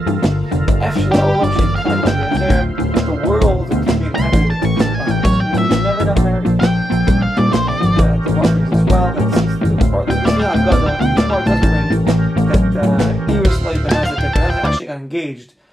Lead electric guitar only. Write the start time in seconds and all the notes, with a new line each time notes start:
1.12 G4
1.43 D5
1.76 F5
2.07 G5
2.23 G5
2.37 G5
4.15 C6
4.50 A5
4.65 C#6
4.81 A5
4.95 G#5
5.11 G5
5.24 C#5
5.40 G5
5.58 E5
6.60 G5
7.23 F5
7.38 D5
7.53 C5
7.69 D5
10.10 G5
10.25 D5
10.40 G5
10.55 G5
10.72 D5
10.86 G5
11.01 G5
11.17 D5
11.30 G5
11.47 A5
13.89 A5
14.03 F5
14.18 G5
14.33 A5
14.50 G5
14.64 D5